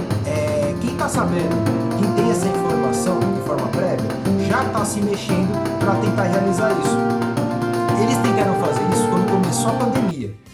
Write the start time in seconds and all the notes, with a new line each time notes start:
Already playing: G#3
0.09 F2 G#2, pandeiro
0.24 F3 G#3 C#4, pandeiro
0.35 pandeiro
0.47 F3 G#3 C#4, pandeiro
0.61 F2 F3 G#3 C#4, pandeiro
0.76 pandeiro
0.87 F3 G#3 C#4, pandeiro
0.99 pandeiro
1.13 F2 F3 C4, pandeiro
1.28 F3 G#3 C#4, pandeiro
1.39 E4, pandeiro
1.51 pandeiro
1.65 A#2 A#3 C#4 F4 C5, pandeiro
1.80 pandeiro
1.90 C#4 F4 C5, pandeiro
2.02 F4, pandeiro
2.18 F3, pandeiro
2.32 C#4 F4 C5, pandeiro
2.42 G4, pandeiro
2.54 C#4 F4 C5, pandeiro
2.69 A#3 C#4 F4 C5, pandeiro
2.83 pandeiro
2.94 C#4 F4 C5, pandeiro
3.06 F4, pandeiro
3.21 F3 G3, pandeiro
3.35 C#4 F4 C5, pandeiro
3.46 E4, pandeiro
3.58 G3 A3 E4, pandeiro
3.73 C3 C4, pandeiro
3.87 pandeiro
3.98 G3 A3 E4, pandeiro
4.10 pandeiro
4.25 G2 G3, pandeiro
4.38 G3 A3 E4, pandeiro
4.50 pandeiro
4.61 G3 A3 E4, pandeiro
4.76 C3 G3 A3 C4 E4, pandeiro
4.91 pandeiro
5.01 G3 A3 E4, pandeiro
5.14 pandeiro
5.28 G2 C3 D4, pandeiro
5.43 G3 A3 E4, pandeiro
5.54 E4, pandeiro
5.65 pandeiro
5.80 A#2 F3 C4 F4 A#4 C5 F5, pandeiro
5.94 F4 A#4 C5 F5, pandeiro
6.05 F3 C4 F4 A#4 C5 F5, pandeiro
6.17 F4, pandeiro
6.33 F3, pandeiro
6.46 F3 C4 F4 A#4 C5 F5, pandeiro
6.57 F4 G4 A#4 C5 F5, pandeiro
6.69 F3 C4 F4 A#4 C5 F5, pandeiro
6.84 A#2 F3 A#3 C4 F4 A#4 C5 F5, pandeiro
6.99 pandeiro
7.09 F4 A#4 C5 F5, pandeiro
7.21 F3 C4 F4 A#4 C5 F5, pandeiro
7.36 A#2 F3 D4, pandeiro
7.49 F3 C4 F4 A#4 C5 F5, pandeiro
7.60 F4 A#4 C5 F5, pandeiro
7.72 A#4 C5 F5, pandeiro
7.87 A#2 G3 A#3 D4 A#4 D5 G5, pandeiro
8.01 D4 A#4 D5 G5, pandeiro
8.12 G3 A#3 D4 A#4 D5 G5, pandeiro
8.24 G4, pandeiro
8.40 A#2 D3, pandeiro
8.53 G3 A#3 D4 A#4 D5 G5, pandeiro
8.64 D4 A4 A#4 D5 G5, pandeiro
8.76 G3 A#3 D4 A#4 D5 G5, pandeiro
8.91 A#2 G3 A#3 D4 A#4 D5 G5, pandeiro
9.06 pandeiro
9.16 G3 A#3 D4 A#4 D5 G5, pandeiro
9.28 D4 G4 A#4 D5 G5, pandeiro
9.43 B2 A#3, pandeiro
9.56 G3 A#3 D4 A#4 D5 G5, pandeiro
9.68 C4 D4 A#4 D5 G5, pandeiro
9.79 A#4 D5 G5, pandeiro
9.95 C3 G3 A#3 E4 A#4 C5 E5, pandeiro